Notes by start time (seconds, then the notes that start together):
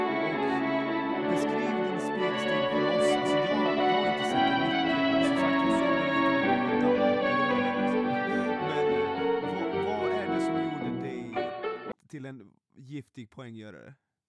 0.07 C#2 C#4 E4 C#6
0.35 A3 C#4 G#4 A5
0.49 F#4
0.60 C#4 E4 C#6
0.87 A3 C#4 E4 A5
1.08 E4
1.14 D2 F#3 D4 F#4 F#5
1.40 A3 A4 A5
1.66 F#3 F#4 F#5
1.92 A3 A4 A5
2.19 D2 D4 F#4 D5 B5
2.33 C#5
2.45 D2 D4 F#4 B5
2.72 D2 D4 F#4 D5 B5
2.98 D2 D4 F#4 B5
3.12 F#5
3.23 D2 D4 F#4 D5 B5
3.51 D2 D4 F#4 B5
3.65 E5
3.78 D2 D4 F#4 F#5 B5
4.03 D2 D4 F#4 B5
4.19 F#5
4.30 E1 E2 C#4 E4 G5 B5
4.57 E1 E2 C#4 E4 B5
4.72 F#5
4.83 E1 E2 C#4 E4 E5 B5
5.10 E1 E2 C#4 E4 B5
5.25 D5
5.36 F#1 F#2 C#4 E4 C#5 A#5
5.63 F#1 F#2 C#4 E4 A#5
5.79 D5
5.89 F#1 F#2 C#4 E4 C#5 A#5
6.14 F#1 F#2 C#4 E4 A#5
6.41 G1 G2 B3 D4 G4 G5
6.69 G1 G2 B3 D4 A4 G5
6.84 B4
6.95 G1 G2 B3 D4 D5 G5
7.22 G1 G2 B3 D4 C#5 G5
7.49 G1 G2 B3 D4 B4 G5
7.58 C#5
7.65 B4
7.76 G1 G2 B3 D4 G5
7.93 A4
8.04 G1 G2 B3 D4 G4 G5
8.31 G1 G2 B3 D4 G5
8.48 A4
8.58 F#1 F#2 C#4 F#4 A4 F#5
8.87 F#1 F#2 C#4 F#4 F#5
9.14 F#1 F#2 C#4 A#4 F#5
9.41 F#1 F#2 D4 F#5
9.58 E4
9.70 F#1 F#2 G4 F#5
9.98 F#1 F#2 F#4 F#5
10.25 F#1 F#2 E4 F#5
10.53 F#1 F#2 E4 F#5
10.81 B1 B2
11.35 F#4 D5 F#5 D6
11.63 A4